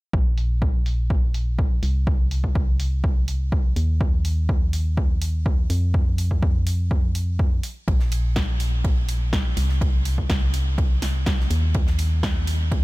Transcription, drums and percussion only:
0.13 kick
0.38 open hi-hat
0.62 kick
0.86 open hi-hat
1.10 kick
1.34 open hi-hat
1.59 kick
1.83 open hi-hat
2.07 kick
2.31 open hi-hat
2.44 kick
2.55 kick
2.80 open hi-hat
3.04 kick
3.28 open hi-hat
3.52 kick
3.76 open hi-hat
4.01 kick
4.25 open hi-hat
4.49 kick
4.73 open hi-hat
4.97 kick
5.22 open hi-hat
5.46 kick
5.70 open hi-hat
5.94 kick
6.18 open hi-hat
6.31 kick
6.43 kick
6.67 open hi-hat
6.91 kick
7.15 open hi-hat
7.39 kick
7.63 open hi-hat
7.88 kick, ride
8.00 snare
8.12 open hi-hat, ride
8.36 kick, snare, ride
8.60 open hi-hat, ride
8.84 kick, ride
9.09 open hi-hat, ride
9.33 kick, snare, ride
9.57 open hi-hat, ride
9.69 snare
9.81 kick, ride
10.05 open hi-hat, ride
10.18 kick
10.30 kick, snare, ride
10.54 open hi-hat, ride
10.78 kick, ride
11.02 snare, open hi-hat, ride
11.26 kick, snare, ride
11.40 snare
11.51 open hi-hat, ride
11.74 kick, ride
11.87 snare
11.98 open hi-hat, ride
12.23 kick, snare, ride
12.47 open hi-hat, ride
12.72 kick, ride

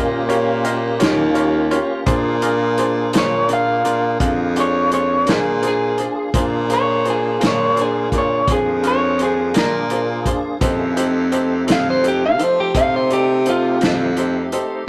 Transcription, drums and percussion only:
0.29 closed hi-hat
0.65 closed hi-hat
1.00 snare, closed hi-hat
1.35 closed hi-hat
1.71 closed hi-hat
2.06 kick, closed hi-hat
2.42 closed hi-hat
2.78 closed hi-hat
3.13 snare, closed hi-hat
3.49 closed hi-hat
3.85 closed hi-hat
4.20 kick, closed hi-hat
4.56 closed hi-hat
4.92 closed hi-hat
5.27 snare, closed hi-hat
5.63 closed hi-hat
5.98 closed hi-hat
6.34 kick, closed hi-hat
6.70 closed hi-hat
7.05 closed hi-hat
7.41 snare, closed hi-hat
7.77 closed hi-hat
8.12 kick, closed hi-hat
8.48 kick, closed hi-hat
8.83 closed hi-hat
9.19 closed hi-hat
9.54 snare, closed hi-hat
9.90 closed hi-hat
10.26 kick, closed hi-hat
10.61 kick, closed hi-hat
10.97 closed hi-hat
11.32 closed hi-hat
11.68 snare, closed hi-hat
12.04 closed hi-hat
12.39 closed hi-hat
12.75 kick, closed hi-hat
13.10 closed hi-hat
13.46 closed hi-hat
13.81 snare, closed hi-hat
14.17 closed hi-hat
14.52 closed hi-hat

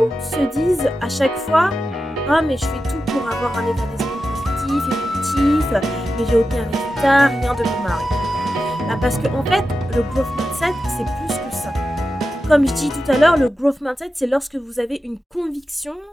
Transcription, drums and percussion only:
2.62 kick, closed hi-hat
2.85 kick, closed hi-hat
3.07 snare, closed hi-hat
3.31 closed hi-hat
3.54 closed hi-hat
3.77 kick, closed hi-hat
4.00 snare, closed hi-hat
4.23 kick, closed hi-hat
4.35 snare, closed hi-hat
4.46 kick, closed hi-hat
4.69 closed hi-hat
4.80 closed hi-hat
4.91 snare, closed hi-hat
5.03 snare
5.15 closed hi-hat
5.37 kick, closed hi-hat
5.60 kick, closed hi-hat
5.83 snare, closed hi-hat
6.06 kick, snare, closed hi-hat
6.18 closed hi-hat
6.28 kick, closed hi-hat
6.51 kick, closed hi-hat
6.73 snare, closed hi-hat
6.96 closed hi-hat
7.19 closed hi-hat
7.42 kick, closed hi-hat
7.65 snare, closed hi-hat
7.88 kick, snare, open hi-hat
8.00 closed hi-hat
8.11 kick, snare
8.23 snare
8.45 snare
8.57 high tom
8.79 high tom
8.91 mid tom
9.02 kick
9.13 mid tom
9.25 mid tom
9.47 mid tom
9.59 floor tom
9.70 floor tom
9.81 floor tom
9.93 kick, closed hi-hat
10.15 kick, closed hi-hat
10.39 snare, closed hi-hat
10.50 closed hi-hat
10.62 closed hi-hat
10.84 kick, closed hi-hat
11.07 kick, closed hi-hat
11.29 snare, closed hi-hat
11.53 snare, open hi-hat
11.64 closed hi-hat
11.75 kick, closed hi-hat
11.97 kick, closed hi-hat
12.21 snare, closed hi-hat
12.31 closed hi-hat
12.44 kick, closed hi-hat
12.67 kick, closed hi-hat
12.90 closed hi-hat
13.13 snare, closed hi-hat
13.36 kick, closed hi-hat

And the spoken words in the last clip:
se disent à chaque fois Ah, mais je fais tout pour avoir un état d'esprit positif, évolutif, mais j'ai aucun résultat, rien de bon m'arrive. Bah parce que en fait, le growth mindset, c'est plus que ça. Comme je dis tout à l'heure, le growth mindset, c'est lorsque vous avez une conviction